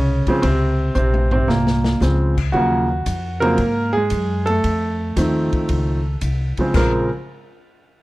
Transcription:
Already playing: upright bass C2, grand piano C#3 C#4
0.27 grand piano C#3 F3 G#3 C4, muted upright bass stroke, kick, ride
0.42 upright bass C#2, grand piano C3 C4, kick, ride
0.95 upright bass A#1, grand piano C3 C4, hi-hat pedal
1.14 high tom
1.31 grand piano C3 C4, floor tom
1.48 upright bass C2, grand piano A#2 A#3, snare
1.67 snare
1.84 snare
2.00 upright bass C#2, grand piano C#3 F3 G#3 C4, snare, hi-hat pedal
2.37 kick, crash
2.52 upright bass D#2, grand piano C#3 F3 F#3 A#3 F#4, kick
3.06 upright bass F2, kick, hi-hat pedal, ride
3.40 grand piano C#3 F3 F#3 A#3 C4 A#4, ride
3.58 upright bass G#2, kick, ride
3.93 grand piano G#4
3.97 grand piano G#3
4.10 upright bass F#2, kick, hi-hat pedal, ride
4.46 grand piano A3 A4, ride
4.64 upright bass F2, kick, ride
5.16 upright bass D#2, grand piano D#3 F3 A3 C4, kick, snare, hi-hat pedal, ride
5.53 muted upright bass stroke, kick, ride
5.69 upright bass C#2, kick, ride
6.21 upright bass C2, kick, hi-hat pedal, ride
6.57 grand piano C#3 F3 G#3 C4, muted upright bass stroke, kick, ride
6.74 upright bass A#1, grand piano C#3 F3 G#3 C4 A#4, kick, snare, crash

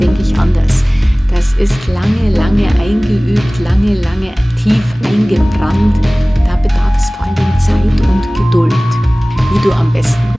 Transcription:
0.00 upright bass F1, reed electric piano G#3 C4, kick, ride
0.08 reed electric piano D#4
0.20 ride
0.36 upright bass F1, snare, ride
0.68 snare, open hi-hat
0.86 ride
1.02 kick, ride
1.36 ride
1.69 snare, open hi-hat
1.87 upright bass F2
2.02 snare, open hi-hat
2.20 upright bass F1
2.34 reed electric piano G#3 C4, ride
2.39 reed electric piano D#4
2.55 snare
2.65 reed electric piano A#3
2.69 reed electric piano C#4, kick, ride
2.74 reed electric piano F4
3.02 upright bass A#1, ride
3.36 snare, ride
3.69 kick, ride
3.87 ride
4.03 upright bass F1, ride
4.36 upright bass A#1, ride
4.70 snare, ride
5.01 reed electric piano A#3 C#4, snare, open hi-hat
5.05 reed electric piano F4
5.21 ride
5.31 reed electric piano G#3
5.36 upright bass F1, reed electric piano C4, flute A#5, kick, ride
5.40 reed electric piano D#4
5.54 ride
5.69 upright bass F1, snare, ride
6.03 flute D#5, snare, open hi-hat
6.21 ride
6.36 flute F5, kick, ride
6.69 flute G#5, ride
7.03 ride
7.20 upright bass F2
7.35 flute G#5, snare, ride
7.53 upright bass F1
7.68 reed electric piano G#3 C4, ride
7.72 reed electric piano D#4
7.89 snare
8.00 reed electric piano A#3, flute A#5, kick, ride
8.04 reed electric piano C#4
8.09 reed electric piano F4
8.36 upright bass A#1, flute C6, ride
8.70 flute C#6, snare, ride
9.03 flute A#5, kick, ride
9.21 ride
9.35 upright bass F1, flute C6, snare, open hi-hat
9.55 snare, open hi-hat
9.70 upright bass A#1, ride
10.04 flute F5, snare, ride

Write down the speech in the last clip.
denke ich anders. Das ist lange, lange eingeübt, lange, lange tief eingebrannt. Da bedarf es vor allen Dingen Zeit und Geduld. Wie du am besten